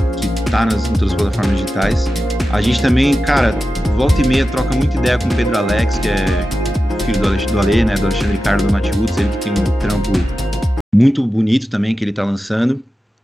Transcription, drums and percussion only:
0.13 maracas soft
0.22 open hi-hat loud
0.22 high bongo soft
0.22 high conga medium
0.22 maracas loud
0.37 closed hi-hat medium
0.37 maracas soft
0.46 kick loud
0.46 snare loud
0.46 closed hi-hat medium
0.46 maracas medium
0.61 maracas soft
0.70 open hi-hat loud
0.70 low conga medium
0.70 maracas loud
0.84 closed hi-hat medium
0.84 low conga medium
0.84 maracas soft
0.95 kick loud
0.95 closed hi-hat medium
0.95 maracas medium
1.09 high conga medium
1.09 maracas soft
1.19 kick medium
1.19 open hi-hat loud
1.19 maracas loud
1.33 closed hi-hat medium
1.33 high bongo soft
1.33 maracas soft
1.43 kick loud
1.43 snare loud
1.43 closed hi-hat medium
1.43 maracas medium
1.58 maracas soft
1.67 open hi-hat loud
1.67 maracas loud
1.82 closed hi-hat medium
1.82 high conga medium
1.82 maracas soft
1.91 kick loud
1.91 closed hi-hat medium
1.91 maracas medium
2.05 snare soft
2.05 maracas soft
2.15 open hi-hat loud
2.15 high conga medium
2.15 maracas loud
2.30 closed hi-hat medium
2.30 maracas soft
2.40 kick loud
2.40 snare loud
2.40 closed hi-hat soft
2.40 maracas medium
2.54 maracas soft
2.64 open hi-hat loud
2.64 low conga medium
2.64 maracas medium
2.78 closed hi-hat medium
2.78 low conga medium
2.78 maracas soft
2.88 kick loud
2.88 closed hi-hat medium
2.88 maracas medium
3.02 high conga medium
3.02 maracas soft
3.12 open hi-hat loud
3.12 high bongo soft
3.12 maracas loud
3.27 closed hi-hat medium
3.27 maracas soft
3.37 kick loud
3.37 snare loud
3.37 closed hi-hat soft
3.37 maracas medium
3.52 maracas soft
3.61 open hi-hat loud
3.61 maracas loud
3.75 closed hi-hat medium
3.75 high conga medium
3.75 maracas soft
3.85 kick loud
3.85 closed hi-hat soft
3.85 maracas medium
4.00 maracas soft
4.09 open hi-hat loud
4.09 high bongo soft
4.09 high conga medium
4.09 maracas medium
4.24 closed hi-hat medium
4.24 maracas soft
4.33 kick loud
4.33 snare loud
4.33 closed hi-hat medium
4.33 maracas medium
4.48 maracas soft
4.57 open hi-hat loud
4.57 low conga medium
4.57 maracas medium
4.72 closed hi-hat medium
4.72 low conga medium
4.72 maracas soft
4.81 kick loud
4.81 closed hi-hat medium
4.81 maracas soft
4.96 high conga medium
4.96 maracas soft
5.06 kick medium
5.06 open hi-hat loud
5.06 maracas loud
5.20 closed hi-hat medium
5.20 high bongo soft
5.20 maracas soft
5.30 kick loud
5.30 snare loud
5.30 closed hi-hat medium
5.30 maracas medium
5.45 maracas soft
5.54 open hi-hat loud
5.54 maracas medium
5.68 closed hi-hat medium
5.68 high conga medium
5.68 maracas soft
5.79 kick loud
5.79 closed hi-hat medium
5.79 maracas medium
5.93 snare soft
5.93 maracas soft
6.03 open hi-hat loud
6.03 high conga medium
6.03 maracas medium
6.17 closed hi-hat medium
6.17 maracas soft
6.27 kick loud
6.27 snare loud
6.27 closed hi-hat medium
6.27 maracas soft
6.41 maracas soft
6.51 open hi-hat medium
6.51 low conga medium
6.51 maracas medium
6.65 closed hi-hat medium
6.65 low conga medium
6.65 maracas soft
6.74 kick loud
6.74 closed hi-hat medium
6.74 maracas soft
6.89 high conga medium
6.89 maracas soft
7.00 open hi-hat loud
7.00 high bongo medium
7.00 maracas loud
7.14 closed hi-hat medium
7.14 maracas soft
7.24 kick loud
7.24 snare loud
7.24 closed hi-hat medium
7.24 maracas soft
7.39 maracas soft
7.48 open hi-hat medium
7.48 maracas medium
7.62 closed hi-hat medium
7.62 high conga medium
7.62 maracas soft
7.72 kick loud
7.72 closed hi-hat medium
7.72 maracas medium
7.87 maracas soft
7.96 open hi-hat loud
7.96 high bongo soft
7.96 high conga medium
7.96 maracas medium
8.11 closed hi-hat medium
8.11 maracas soft
8.20 kick loud
8.20 snare loud
8.20 closed hi-hat medium
8.20 maracas soft
8.35 maracas soft
8.44 open hi-hat medium
8.44 low conga medium
8.44 maracas medium
8.59 closed hi-hat medium
8.59 low conga medium
8.59 maracas soft
8.69 kick loud
8.69 closed hi-hat medium
8.69 maracas soft
8.83 high conga medium
8.83 maracas soft
8.92 kick medium
8.92 open hi-hat loud
8.92 maracas medium
9.07 closed hi-hat medium
9.07 high bongo soft
9.07 maracas soft
9.17 kick loud
9.17 snare loud
9.17 closed hi-hat medium
9.17 maracas soft
9.32 maracas soft
9.41 open hi-hat medium
9.41 maracas medium
9.56 closed hi-hat medium
9.56 high conga medium
9.56 maracas soft
9.66 kick loud
9.66 closed hi-hat medium
9.66 maracas medium
9.80 snare soft
9.80 maracas soft
9.89 open hi-hat loud
9.89 high bongo soft
9.89 high conga medium
9.89 maracas loud
10.04 closed hi-hat medium
10.04 maracas soft
10.14 kick loud
10.14 snare loud
10.14 closed hi-hat medium
10.14 maracas medium
10.28 maracas soft
10.38 open hi-hat medium
10.38 low conga medium
10.38 maracas medium
10.53 closed hi-hat medium
10.53 low conga medium
10.53 maracas soft
10.62 kick loud
10.62 closed hi-hat medium
10.62 maracas medium
10.76 high conga medium

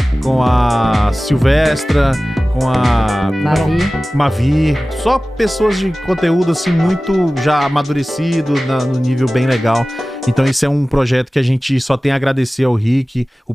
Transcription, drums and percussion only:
0.23 open hi-hat loud
0.46 kick loud
0.70 open hi-hat loud
0.94 kick loud
0.94 clap loud
1.18 open hi-hat medium
1.42 kick loud
1.65 finger snap medium
1.65 clap medium
1.65 open hi-hat loud
1.79 finger snap medium
1.89 kick loud
1.89 clap loud
2.13 open hi-hat medium
2.37 kick loud
2.61 open hi-hat loud
2.74 finger snap medium
2.85 kick loud
2.85 clap loud
3.08 open hi-hat loud
3.56 finger snap medium
3.56 clap medium
3.56 open hi-hat loud
3.80 clap loud
4.04 open hi-hat loud
4.28 shaker soft
4.51 open hi-hat loud
4.51 shaker medium
4.65 shaker soft
4.75 clap loud
4.75 shaker soft
4.99 open hi-hat medium
4.99 shaker medium
5.13 shaker soft
5.23 shaker soft
5.37 shaker soft
5.46 open hi-hat medium
5.46 shaker medium
5.61 shaker soft
5.70 clap loud
5.70 shaker soft
5.94 open hi-hat medium
5.94 shaker medium
6.08 shaker soft
6.18 shaker soft
6.42 open hi-hat loud
6.42 shaker medium
6.56 shaker soft
6.65 clap loud
6.65 shaker soft
6.80 shaker soft
6.89 open hi-hat medium
6.89 shaker medium
7.03 shaker soft
7.13 shaker soft
7.27 shaker soft
7.37 clap medium
7.37 open hi-hat loud
7.37 shaker medium
7.51 shaker soft
7.61 clap loud
7.61 shaker soft
7.84 open hi-hat medium
7.84 shaker medium
7.99 shaker soft
8.09 shaker soft
8.32 open hi-hat loud
8.32 shaker medium
8.46 shaker soft
8.56 clap loud
8.56 shaker soft
8.80 open hi-hat medium
8.80 shaker medium
8.94 shaker soft
9.04 shaker soft
9.18 shaker soft
9.27 open hi-hat loud
9.27 shaker medium
9.41 shaker soft
9.51 clap loud
9.51 shaker soft
9.75 open hi-hat medium
9.75 shaker medium
9.89 shaker soft
9.99 shaker soft
10.23 open hi-hat loud
10.23 shaker medium
10.37 shaker soft
10.46 clap loud
10.46 shaker soft

